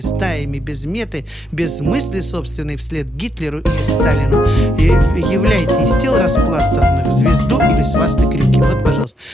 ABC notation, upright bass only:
X:1
M:4/4
L:1/16
Q:1/4=133
K:Ab
V:1 name="Upright bass" clef=bass
A,,,16 | B,,,16 | A,,,3 A,,,4 A,,3 F,,,2 E,,2 A,,2 | B,,,3 B,,,4 B,,3 G,,,2 F,,2 C,,2 |
D,,3 D,,4 D,3 C,,2 A,,,2 D,2 |]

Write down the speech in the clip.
стаями, без меты, без мысли собственной вслед Гитлеру или Сталину. Являйте из тел распластанных звезду или свасты крюки. Вот, пожалуйста.